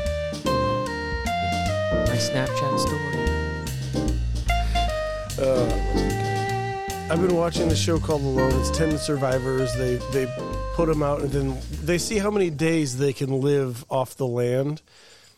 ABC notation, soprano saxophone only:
X:1
M:4/4
L:1/16
Q:"Swing" 1/4=149
K:Eblyd
V:1 name="Soprano saxophone"
d2 z2 c4 B4 f4 | e4 d4 c4 B2 B2- | B4 z8 f2 f2 | e4 z2 G8- G2- |
G12 z4 | z2 B2 c2 d2 e2 G2 B2 e2 | d2 c2 e2 c6 z4 | z12 g e B G |
A c e g a4 z8 |]